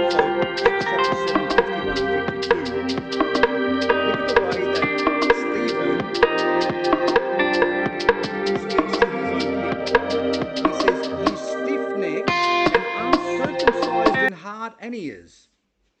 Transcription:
Already playing: sub bass C2, ambient pad G3 G4 A#4 A5, clean electric guitar F4, synth texture G4
0.11 ambient pad F5, shaker
0.19 cross-stick
0.42 kick
0.57 shaker
0.65 clean electric guitar G4, cross-stick
0.81 kick, shaker
0.86 clean electric guitar A#4
0.98 clean electric guitar C5
1.04 shaker
1.12 sub bass C2, ambient pad C4, kick
1.27 shaker
1.35 cross-stick
1.50 cross-stick, shaker
1.58 cross-stick
1.81 sub bass F2
1.96 shaker
2.00 ambient pad D5
2.28 kick
2.43 shaker
2.51 cross-stick
2.66 shaker
2.89 shaker
2.97 sub bass C2, kick
3.12 shaker
3.20 cross-stick
3.35 cross-stick, shaker
3.43 cross-stick
3.66 sub bass F2
3.82 shaker
3.89 clean electric guitar D#4, cross-stick
4.14 kick
4.28 shaker
4.36 cross-stick
4.52 kick, shaker
4.75 shaker
4.82 sub bass F1, clean electric guitar D4, ambient pad F4, kick
4.98 shaker
5.07 cross-stick
5.12 ambient pad C5
5.22 cross-stick, shaker
5.30 cross-stick
5.53 sub bass A#1
5.65 ambient pad G5 A#5, shaker
6.00 kick
6.15 shaker
6.22 clean electric guitar D#4, cross-stick
6.38 shaker
6.61 shaker
6.69 sub bass G1, ambient pad G3, kick
6.84 ambient pad G4, shaker
6.93 cross-stick
7.08 cross-stick, shaker
7.16 cross-stick
7.26 ambient pad A4
7.37 sub bass C2, clean electric guitar D4, ambient pad A#4
7.54 ambient pad F5, shaker
7.62 cross-stick
7.86 kick
8.00 shaker
8.09 cross-stick
8.23 kick, shaker
8.47 shaker
8.55 sub bass C2, ambient pad C4, kick
8.70 shaker
8.78 ambient pad D#5, cross-stick
8.93 cross-stick, shaker
8.98 ambient pad D5
9.02 cross-stick
9.25 sub bass F2
9.40 shaker
9.72 kick
9.87 shaker
9.95 cross-stick
10.10 shaker
10.33 shaker
10.41 sub bass C2, kick
10.57 shaker
10.65 cross-stick
10.80 cross-stick, shaker
10.88 cross-stick
11.03 shaker
11.11 sub bass F2
11.26 kick, cross-stick, shaker
12.27 sub bass F1, ambient pad F4, clean electric guitar F4, kick, crash
12.43 shaker
12.50 ambient pad C5
12.66 ambient pad G5, kick, cross-stick, shaker
12.71 ambient pad A#5, cross-stick
12.97 sub bass A#1
13.13 cross-stick, shaker
13.44 kick
13.59 shaker
13.67 cross-stick
13.82 cross-stick, shaker
14.06 cross-stick, shaker
14.13 sub bass G1, ambient pad G3, clean electric guitar C4, kick
14.25 ambient pad G4

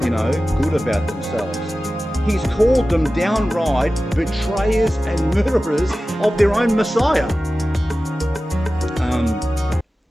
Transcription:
Already playing: nylon-string guitar D#4
0.00 nylon-string guitar F2, sub bass F2, grand piano D#3 C4 F4, ambient pad C5 F5 G#5 D#6, shaker
0.05 grand piano G#4
0.18 shaker
0.33 nylon-string guitar C4, closed hi-hat, shaker
0.48 shaker
0.63 nylon-string guitar G#3, cross-stick, shaker
0.78 shaker
0.93 sub bass D#2, nylon-string guitar G#4, closed hi-hat, shaker
1.08 cross-stick, shaker
1.23 nylon-string guitar D#3, shaker
1.39 cross-stick, shaker
1.54 nylon-string guitar C4, closed hi-hat, shaker
1.69 shaker
1.84 nylon-string guitar G#3, shaker
2.00 shaker
2.14 sub bass C#2, nylon-string guitar C4, closed hi-hat, shaker
2.30 shaker
2.42 sub bass A#1, nylon-string guitar A#2, grand piano C#3 A#3 F4, ambient pad A#4 F5 G#5 A#5, kick, shaker
2.47 grand piano G#4
2.60 shaker
2.75 nylon-string guitar C#4, closed hi-hat, shaker
2.90 kick, shaker
3.05 nylon-string guitar G#3, cross-stick, shaker
3.21 shaker
3.36 sub bass G#1, nylon-string guitar G#4, closed hi-hat, shaker
3.51 cross-stick, shaker
3.66 sub bass A#1, nylon-string guitar F3, shaker
3.81 cross-stick, shaker
3.96 nylon-string guitar C#4, closed hi-hat, shaker
4.12 sub bass A#1, kick, shaker
4.27 nylon-string guitar G#3, shaker
4.42 shaker
4.57 sub bass G#1, nylon-string guitar C#4, closed hi-hat, shaker
4.72 shaker
4.85 sub bass C#2, grand piano C#3 C4 F4, nylon-string guitar C#3, ambient pad C5 G#5, kick, shaker
4.90 grand piano G#4
5.02 shaker
5.17 nylon-string guitar C4, closed hi-hat, shaker
5.32 kick, shaker
5.48 nylon-string guitar G#3, cross-stick, shaker
5.63 shaker
5.78 sub bass C2, nylon-string guitar G#4, closed hi-hat, shaker
5.93 cross-stick, shaker
6.08 nylon-string guitar F3, shaker
6.23 cross-stick, shaker
6.39 nylon-string guitar C4, kick, closed hi-hat, shaker
6.54 shaker
6.69 nylon-string guitar G#3, shaker
6.84 shaker
6.98 sub bass A#1, grand piano C#3 C4 F4 A#4, nylon-string guitar C4, kick, closed hi-hat, shaker
7.15 shaker
7.27 sub bass D#2, grand piano D#3 C#4 F#4, nylon-string guitar D#3, ambient pad C#5 F#5 A#5 D#6, kick, shaker
7.32 grand piano A#4
7.45 shaker
7.60 nylon-string guitar C#4, closed hi-hat, shaker
7.75 nylon-string guitar D#4, kick, shaker
7.90 nylon-string guitar C#4, cross-stick, shaker
8.05 shaker
8.20 sub bass C#2, nylon-string guitar A#4, closed hi-hat, shaker
8.36 cross-stick, shaker
8.51 sub bass D#2, nylon-string guitar F#3, shaker
8.66 cross-stick, shaker
8.80 grand piano D#3 C#4 F#4 A#4, nylon-string guitar C#4, closed hi-hat, shaker
8.96 sub bass D#2, nylon-string guitar D#4, kick, shaker
9.12 nylon-string guitar C#4, shaker
9.27 shaker
9.42 sub bass C#2, nylon-string guitar C#4, closed hi-hat, shaker
9.57 nylon-string guitar D#4, shaker
9.70 nylon-string guitar F2, sub bass F2, grand piano D#3 C4 F4, kick, shaker
9.75 grand piano G#4

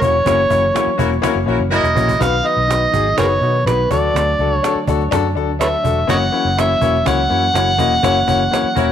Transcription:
Already playing: tonewheel organ E3 F#3 A#3 C#4
0.01 fingered electric bass E1, grand piano A#3 C#4 E4 F#4 C#5, harmonica C#5, cajon bass
0.26 fingered electric bass F#1, grand piano A#3 C#4 E4 F#4 C#5, cajon bass, cajon slap
0.49 fingered electric bass F#1, grand piano A#3 C#4 E4 F#4 C#5, cajon bass
0.74 grand piano A#3 C#4 E4 F#4 C#5, cajon slap
0.87 muted fingered electric bass stroke
0.98 fingered electric bass E1, grand piano A#3 C#4 E4 F#4 C#5, horn section E4 F#4 A#4, cajon bass
1.22 grand piano A#3 C#4 E4 F#4 C#5, horn section E4 F#4 A#4, cajon bass, cajon slap
1.35 fingered electric bass F#1
1.46 fingered electric bass A#1, grand piano A#3 C#4 E4 F#4 C#5, horn section E4 F#4 A#4, cajon slap
1.59 fingered electric bass F#1
1.70 grand piano A#3 C#4 E4 F#4 C#5, horn section E4 F#4 A#4, cajon slap
1.75 harmonica D#5
1.83 fingered electric bass E1, cajon slap
1.95 fingered electric bass A#1, grand piano A#3 C#4 E4 F#4 C#5, cajon bass
2.08 cajon bass
2.19 fingered electric bass B1, tonewheel organ D#3 B3 D#4, grand piano D#4 F#4 B4, harmonica F5, cajon bass, cajon slap
2.43 grand piano D#4 F#4 B4, harmonica D#5, cajon slap
2.57 fingered electric bass B1
2.68 grand piano D#4 F#4 B4, cajon slap
2.92 fingered electric bass G#1, grand piano D#4 F#4 G#4, cajon bass
3.07 cajon slap
3.17 fingered electric bass F#1, grand piano D#4 F#4 B4, harmonica G#4 A#4 C#5, cajon bass, cajon slap
3.41 fingered electric bass B2, grand piano D#4 F#4 B4, cajon slap
3.65 fingered electric bass B1, grand piano D#4 F#4 B4, harmonica B4, cajon slap
3.90 fingered electric bass D2, tonewheel organ D3 A3 D4, grand piano D4 F#4 A4, harmonica D5, cajon bass
4.14 fingered electric bass D2, cajon slap
4.39 fingered electric bass C#2, grand piano D4 F#4 A4, cajon slap
4.53 harmonica C#5
4.63 grand piano D4 F#4 A4, cajon slap
4.75 muted fingered electric bass stroke
4.87 fingered electric bass D2, grand piano D4 F#4 A4, cajon bass
5.11 fingered electric bass F#2, grand piano D4 F#4 A4, cajon bass, cajon slap
5.35 fingered electric bass D2, grand piano D4 F#4 A4, cajon slap
5.59 grand piano D4 F#4 A4, harmonica B4 C#5 E5, cajon slap
5.83 fingered electric bass E1, grand piano D4 F#4 A4, cajon bass
6.07 fingered electric bass F#1, tonewheel organ E3 A#3 C#4, grand piano A#3 C#4 E4 F#4 C#5, harmonica C#5 D#5 F#5, cajon bass, cajon slap
6.32 grand piano A#3 C#4 E4 F#4 C#5, cajon slap
6.45 fingered electric bass F#1
6.57 grand piano A#3 C#4 E4 F#4 C#5, harmonica E5, cajon slap
6.81 fingered electric bass E1, grand piano A#3 C#4 E4 F#4 C#5, cajon bass
6.95 cajon slap
7.05 fingered electric bass C#2, grand piano A#3 C#4 E4 F#4 C#5, harmonica F#5, cajon bass, cajon slap
7.29 fingered electric bass F#2, grand piano A#3 C#4 E4 F#4 C#5, cajon slap
7.54 fingered electric bass F#1, grand piano A#3 C#4 E4 F#4 C#5, cajon slap
7.78 fingered electric bass E1, grand piano A#3 C#4 E4 F#4 D#5, cajon bass
8.03 fingered electric bass F#1, grand piano A#3 C#4 E4 F#4 C#5, cajon bass, cajon slap
8.27 fingered electric bass F#1, grand piano A#3 C#4 E4 F#4 C#5, cajon bass
8.51 grand piano A#3 C#4 E4 F#4 C#5, cajon slap
8.63 muted fingered electric bass stroke
8.75 fingered electric bass E1, grand piano A#3 C#4 E4 F#4 C#5, horn section E4 F#4 A#4, cajon bass

